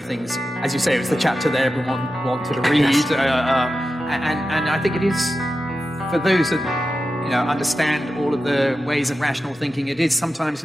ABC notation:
X:1
M:3/4
L:1/8
Q:1/4=106
K:Bm
V:1 name="Clean electric guitar" clef=bass
B,,, D F, F,, B,, D | B,,, D F, F,, B,, D | E,, E B, E, G, E | E,, E B, E, G, E |
[B,,,F,,B,,F,D]6- | [B,,,F,,B,,F,D]6 |]
V:2 name="Analog synth pad" clef=bass
z6 | z6 | [E,,B,,G,]6- | [E,,B,,G,]6 |
[B,,F,D]6- | [B,,F,D]6 |]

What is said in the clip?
things. As you say, it was the chapter that everyone wanted to read, uh, um, and and I think it is for those that you know understand all of the ways of rational thinking. It is sometimes